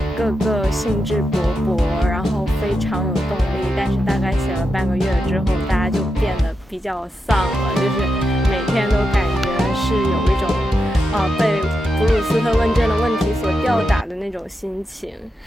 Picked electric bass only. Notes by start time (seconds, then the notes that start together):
0.18 D2
0.42 D2
0.64 D2
0.88 A1
1.11 D2
1.33 D2
1.56 D2
1.79 D2
2.02 D2
2.24 D2
2.48 D2
2.69 A1
2.94 D2
3.17 D2
3.39 C2
3.63 C2
3.86 C2
4.09 C2
4.32 C2
4.55 G1
4.78 C2
5.02 C2
5.25 D#2
5.48 D2
5.71 D2
5.92 D2
6.17 B1
7.31 C2
7.53 C2
7.77 C3
7.99 C2
8.22 C2
8.68 C3
8.91 C2
9.13 C2
9.59 A#1
9.83 C2
10.05 D#2
10.27 C2
10.51 C2
10.73 G2
10.95 D#2
11.17 D#2
11.40 D#3
11.62 D#2
11.85 D#2
12.31 D#3
12.54 D#2
12.76 D#2
13.22 C2
13.45 D#2
13.67 G2
13.89 D#2